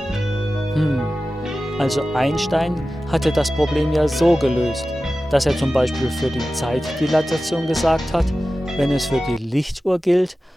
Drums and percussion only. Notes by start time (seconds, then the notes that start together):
5.49 snare
5.94 snare
6.16 snare
6.39 snare
6.85 snare
7.08 snare
7.30 snare
7.76 snare
7.98 snare
8.20 kick, closed hi-hat
8.65 closed hi-hat
9.10 closed hi-hat